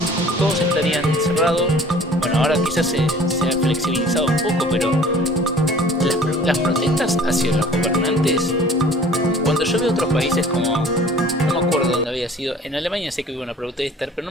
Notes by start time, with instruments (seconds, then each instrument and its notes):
Already playing: ambient pad C4, synth drone C4 C5, downlifter
0.07 ambient pad F4, maracas
0.17 acid bass F3, ambient pad C5 F5, maracas
0.28 high woodblock, maracas
0.39 acid bass D#3, maracas
0.50 oud F3, maracas
0.60 acid bass F3, maracas
0.71 high woodblock, maracas
0.82 acid bass F3, oud F#3, maracas
0.93 maracas
1.04 acid bass D#3, oud A3, high woodblock, maracas
1.14 maracas
1.25 acid bass F3, maracas
1.36 oud A#3, maracas
1.47 acid bass F3, high woodblock, maracas
1.57 oud A#3, maracas
1.69 acid bass D#3, maracas
1.79 maracas
1.90 acid bass F3, high woodblock, maracas
2.01 maracas
2.12 acid bass F3, maracas
2.23 oud A3, high woodblock, maracas
2.33 acid bass D#3, maracas
2.44 maracas
2.55 acid bass F3, oud A3, maracas
2.66 high woodblock, maracas
2.76 acid bass F3, oud A#3, maracas
2.88 maracas
2.97 acid bass D#3, maracas
3.09 oud C4, high woodblock, maracas
3.20 acid bass F3, maracas
3.30 oud C4, maracas
3.41 acid bass F3, high woodblock, maracas
3.51 maracas
3.63 acid bass D#3, maracas
3.74 maracas
3.84 acid bass F3, high woodblock, maracas
3.95 oud A#3, maracas
4.06 acid bass F3, maracas
4.16 maracas
4.27 acid bass D#3, oud A#3, high woodblock, maracas
4.38 maracas
4.49 acid bass F3, oud C4, maracas
4.60 high woodblock, maracas
4.70 acid bass F3, maracas
4.81 oud C#4, maracas
4.92 acid bass D#3, maracas
5.03 oud A#3, high woodblock, maracas
5.14 acid bass F3, maracas
5.26 maracas
5.35 acid bass F3, maracas
5.46 high woodblock, maracas
5.57 acid bass D#3, maracas
5.67 oud A3, maracas
5.79 acid bass F3, high woodblock, maracas
5.89 maracas
6.00 acid bass F3, oud F#3, maracas
6.11 maracas
6.22 acid bass D#3, oud D#3, high woodblock, maracas
6.33 maracas
6.43 acid bass F3, maracas
6.54 oud D#3, maracas
6.65 acid bass F3, high woodblock, maracas
6.76 oud A3, synth drone F4, high woodblock, maracas
6.86 acid bass D#3, maracas
6.97 maracas
7.08 acid bass F3, maracas
7.19 high woodblock, maracas
7.30 acid bass F3, maracas
7.40 oud F3, maracas
7.51 acid bass D#3, maracas
7.62 high woodblock, maracas
7.73 acid bass F3, oud F#3, maracas
7.83 maracas
7.94 acid bass F3, oud A3, high woodblock, maracas
8.05 maracas
8.16 acid bass D#3, maracas
8.27 oud A#3, maracas
8.38 acid bass F3, high woodblock, maracas
8.48 oud A#3, maracas
8.59 acid bass F3, maracas
8.70 maracas
8.80 acid bass D#3, high woodblock, maracas
8.92 maracas
9.02 acid bass F3, maracas
9.13 oud A3, high woodblock, maracas
9.24 acid bass F3, maracas
9.34 maracas
9.45 acid bass D#3, oud A3, maracas
9.56 high woodblock, maracas
9.67 acid bass F3, oud A#3, maracas
9.78 maracas
9.89 acid bass F3, maracas
9.99 oud C4, high woodblock, maracas
10.10 acid bass D#3, maracas
10.20 oud C4, maracas
10.32 acid bass F3, high woodblock, maracas
10.43 maracas
10.53 acid bass F3, maracas
10.64 maracas
10.75 acid bass D#3, high woodblock, maracas
10.85 oud A#3, maracas
10.96 acid bass F3, maracas
11.08 maracas
11.18 acid bass F3, oud A#3, high woodblock, maracas
11.29 maracas
11.40 acid bass D#3, oud C4, maracas
11.49 high woodblock, maracas
11.61 acid bass F3, maracas
11.72 oud C#4, maracas
11.83 acid bass F3, maracas
11.93 oud A#3, high woodblock, maracas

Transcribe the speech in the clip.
todos estarían encerrados. Bueno, ahora quizás se, se ha flexibilizado un poco, pero las, las, protestas hacia los gobernantes, cuando yo veo otros países como, no me acuerdo dónde había sido, en Alemania sé que hubo una protesta, pero no